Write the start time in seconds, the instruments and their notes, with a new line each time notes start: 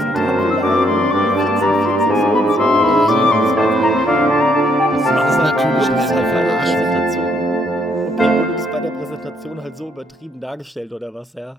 Already playing: oboe A#4
0.02 french horn A#3
0.14 bassoon F#2, french horn A3, clarinet D4, oboe C5, flute A5
0.26 french horn C4, clarinet F#4
0.37 french horn A3, clarinet D4, flute C6
0.50 french horn C4, clarinet F#4, flute E6
0.62 bassoon F#2, french horn A3, clarinet D4, oboe D5, flute D6
0.75 french horn C4, clarinet F#4
0.86 french horn A3, clarinet D4, flute C6
0.99 french horn C4, clarinet F#4
1.11 bassoon G2, french horn G3, clarinet D4, flute D6
1.23 french horn A#3, clarinet G4
1.35 french horn G3, clarinet D4, flute A5
1.47 french horn A#3, clarinet G4
1.60 bassoon G2, french horn G3, clarinet D4, flute A#5
1.72 french horn A#3, clarinet G4
1.84 french horn G3, clarinet D4, flute C6
1.96 french horn A#3, clarinet G4, flute A#5
2.08 bassoon G#2, french horn B3, clarinet E4, flute G#5
2.20 french horn D4, clarinet G#4
2.33 french horn B3, clarinet E4, flute B5
2.45 french horn D4, clarinet G#4, flute D6
2.57 bassoon G#2, french horn B3, clarinet E4, oboe E5, flute C6
2.69 french horn D4, clarinet G#4
2.81 french horn B3, clarinet E4, flute B5
2.94 french horn D4, clarinet G#4
3.06 bassoon A2, french horn A3, clarinet E4, oboe D5, flute D6
3.19 french horn C4, clarinet A4
3.30 french horn A3, clarinet E4, flute C6
3.42 french horn C4, clarinet A4
3.55 bassoon A2, french horn A3, clarinet E4, oboe C5, flute A5
3.67 french horn C4, clarinet A4
3.80 french horn A3, clarinet E4, flute A#5
3.92 french horn C4, clarinet A4, flute C6
4.04 bassoon D3, french horn D4, clarinet F4, oboe D5, flute F5
4.17 french horn C4, clarinet D4
4.29 french horn D4, clarinet F4, flute A5
4.41 french horn C4, clarinet D4, flute A#5
4.54 bassoon D3, french horn D4, clarinet F4, flute A5
4.68 french horn C4, clarinet D4
4.79 french horn D4, clarinet F4, flute G5
4.92 french horn C4, clarinet D4
5.04 bassoon C3, french horn A3, clarinet F4, oboe F5, flute A5
5.17 french horn C4, clarinet A4
5.29 french horn A3, clarinet F4, flute F5
5.42 french horn C4, clarinet A4
5.55 bassoon C3, french horn C4, clarinet D4, flute E5, oboe G5
5.67 french horn A#3, clarinet C4
5.80 french horn C4, clarinet D4, flute A5
5.93 french horn A#3, clarinet C4, flute G5
6.06 bassoon F2, french horn F3, clarinet C4, flute F5, oboe A5
6.21 french horn A3, clarinet F4
6.33 french horn F3, clarinet C4
6.47 french horn A3, clarinet F4
6.61 bassoon F2, french horn F3, clarinet C4
6.73 french horn A3, clarinet F4
6.86 french horn F3, clarinet C4
6.99 french horn A3, clarinet F4
7.12 bassoon F2, french horn F3, clarinet C4
7.25 french horn A3, clarinet F4
7.39 french horn F3, clarinet C4
7.53 french horn A3, clarinet F4
7.65 bassoon F2, french horn F3, clarinet C4
7.79 french horn A3, clarinet F4
7.93 french horn F3, clarinet C4
8.07 french horn A3, clarinet F4
8.18 bassoon F2, french horn A3, clarinet C4, oboe C5, flute F5